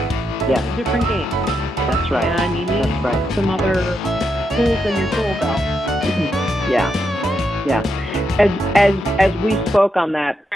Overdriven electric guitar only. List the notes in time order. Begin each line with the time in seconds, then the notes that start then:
0.10 A2 E3
0.55 A2 F#3
0.85 A2 F#3
1.01 A2 F#3
1.47 A2 G3
1.77 A2 G3
1.93 E2 B2
2.38 E2 C#3
2.68 E2 C#3
2.84 E2 C#3
3.29 E2 D3
3.59 E2 D3
3.75 A2 E3
4.21 A2 F#3
4.50 A2 F#3
4.66 A2 F#3
5.11 A2 G3
5.41 A2 G3
5.56 D3 A3
6.02 D3 B3
6.32 D3 B3
6.48 D3 B3
6.93 D3 C4
7.23 D3 C4
7.39 A2 E3
7.84 A2 F#3
8.14 A2 F#3
8.30 A2 F#3
8.75 A2 G3
9.05 A2 G3
9.21 A2 E3
9.66 A2 F#3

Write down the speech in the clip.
Yes, it's a different game that's right. and you need That's right. some other tools in your tool belt yeah, yeah. As as as we spoke on that